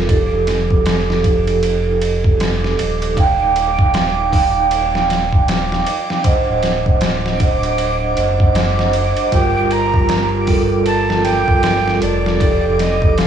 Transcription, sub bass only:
Already playing: F1
0.32 F1
2.79 D#1
3.40 D#1
6.48 D1
8.17 F#1
9.32 G1
11.48 G1
12.02 F1
12.63 F1

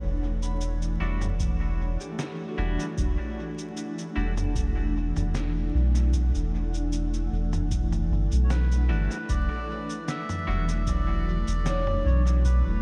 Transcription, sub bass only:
0.03 E1
1.00 E1
2.58 E1
2.98 E1
4.16 E1
5.16 E1
5.74 B1
6.35 E1
7.32 E1
8.11 G1
8.32 B1
8.90 G1
9.29 E1
10.48 E1
11.48 E1
12.05 B1
12.66 E1

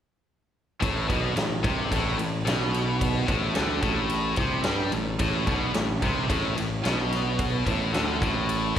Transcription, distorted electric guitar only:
0.81 A2
1.08 B2
1.36 A2
1.63 C3
1.92 A2
2.18 A2
2.45 B2
3.27 A2
3.55 D3
3.82 A2
4.37 C3
4.65 G3
4.92 A2
5.19 A2
5.48 B2
5.74 A2
6.03 C3
6.29 A2
6.57 A2
6.84 B2
7.66 A2
7.93 D3
8.22 A2

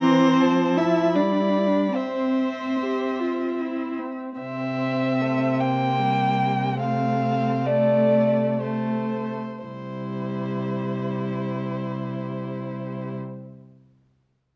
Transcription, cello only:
Already playing: C4
0.77 E4
1.15 D4
1.23 E4
1.32 D4
1.41 E4
1.49 D4
1.58 E4
1.67 D4
1.96 C4
4.41 C3
9.65 C3

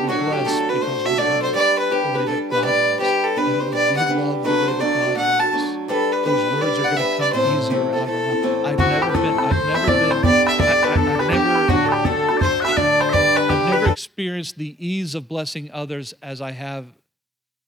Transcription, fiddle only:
0.09 F#4
0.33 G4
0.46 A4
0.69 B4
0.82 C5
1.06 E5
1.18 D5
1.42 C5
1.55 D5
1.79 B4
1.92 G4
2.15 B4
2.28 A4
2.52 B4
2.65 D5
3.00 G4
3.24 A4
3.38 B4
3.60 C5
3.74 D5
3.97 F#5
4.45 B4
4.68 C5
4.80 D5
5.17 F#5
5.40 A5
5.89 A4
6.12 B4
6.25 B4
6.62 D5
6.84 F#5
6.97 E5
7.21 D5
7.33 C5
7.93 A4
8.06 A4
8.78 F#4
9.02 G4
9.10 B4
9.14 A4
9.50 C5
9.75 E5
9.88 D5
10.11 C5
10.24 D5
10.48 E5
10.61 D5
10.84 B4
10.96 A4
11.20 B4
11.32 G4
11.68 F#4
11.86 A4
11.92 G4
12.04 A4
12.41 C5
12.63 E5
12.76 D5
13.01 C5
13.14 D5
13.37 B4
13.50 G4
13.73 B4
13.86 A4

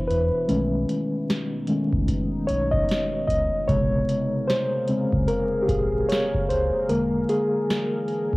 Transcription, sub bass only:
0.10 E2
0.50 B1
1.93 C#2
2.50 B1
3.28 C#2
3.69 A#1
5.13 C#2
5.69 A#1
6.50 C#2
6.90 E1

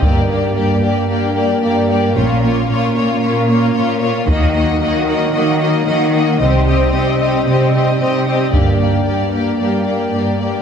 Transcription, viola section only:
0.02 A#3
0.27 A#3
0.53 A#3
0.82 A#3
1.09 A#3
1.35 A#3
1.63 A#3
1.89 A#3
2.17 A#3
2.43 A#3
2.69 A#3
2.95 A#3
3.23 A#3
3.51 A#3
3.77 A#3
4.02 A#3
4.28 A#3
4.55 A#3
4.80 A#3
5.08 A#3
5.36 A#3
5.62 A#3
5.87 A#3
6.15 A#3
6.42 C4
6.68 C4
6.95 C4
7.21 C4
7.49 C4
7.75 C4
8.00 C4
8.28 C4
8.52 A#3
8.78 A#3
9.06 A#3
9.33 A#3
9.59 A#3
9.85 A#3
10.11 A#3
10.39 A#3

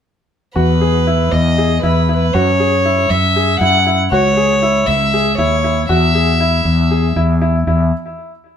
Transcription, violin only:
0.56 B4
1.31 D#5
1.83 B4
2.17 B4
2.34 C#5
3.10 E5
3.60 F#5
4.11 C#5
4.87 E5
5.38 C#5
5.89 E5

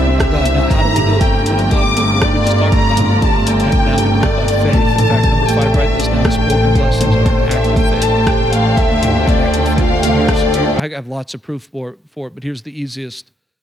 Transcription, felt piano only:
Already playing: C4 E4 G4
0.07 C4
0.20 G4
0.33 C4
0.45 C4
0.70 D4
0.83 A3
0.96 G4
1.09 A3
1.21 A3
1.47 D4
1.58 A3
1.71 G4
1.84 A3
1.96 A3
2.21 D4
2.34 A3
2.47 G4
2.59 A3
2.72 A3
2.97 D4
3.09 A3
3.22 G4
3.35 A3
3.48 A3
3.73 D4
3.86 A3
3.98 G4
4.10 A3
4.23 A3
4.48 D4
4.61 A3
4.73 A3
4.98 A4
5.11 A3
5.24 G4
5.36 A3
5.49 A3
5.74 A4
5.87 A3
5.99 G4
6.12 A3
6.24 A3
6.50 A4
6.62 A3
6.75 G4
6.88 A3
7.00 A3
7.25 A4
7.38 A3
7.51 G4
7.64 A3
7.76 A3
8.02 A4
8.14 A3
8.27 G4
8.40 A3
8.52 A3
8.78 A4
8.90 A3
9.02 F4
9.15 A3
9.28 A3
9.53 A4
9.66 A3
9.78 F4
9.92 A3
10.04 A3
10.29 A4
10.42 A3
10.54 F4
10.67 A3

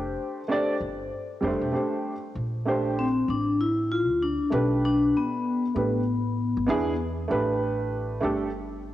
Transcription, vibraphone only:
Already playing: C5
2.99 C4
3.30 D4
3.61 E4
3.92 F4
4.23 D4
4.85 D4
5.17 B3

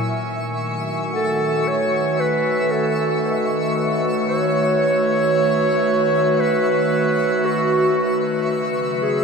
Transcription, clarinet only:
1.15 A4
1.68 C#5
2.20 B4
2.72 A4
4.28 C#5
6.40 B4
7.46 F#4
9.02 G#4

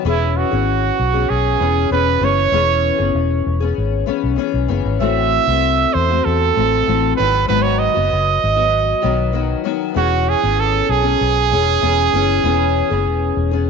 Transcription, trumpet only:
0.06 E4
0.37 F#4
1.29 G#4
1.92 B4
2.24 C#5
5.01 E5
5.93 C5
6.25 A4
7.16 B4
7.48 B4
7.62 C#5
7.79 D#5
9.98 F#4
10.29 G#4
10.60 A4
10.90 G#4

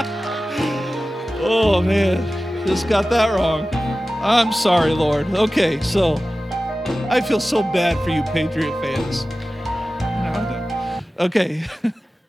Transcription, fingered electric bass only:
Already playing: G#2
0.58 C3
1.63 F2
2.68 D#2
3.73 C2
4.77 G#1
5.82 A#1
6.86 C2
7.91 G1
8.95 G#1
10.00 A#1

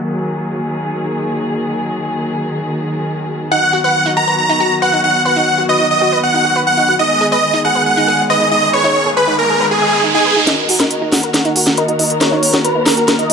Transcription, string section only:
Already playing: D#3 F#3 A#3
0.04 G#4
3.52 F#3 B3 F#4
7.00 D#3 G#3 G#4
10.47 D#3 A#3 F#4 A#4

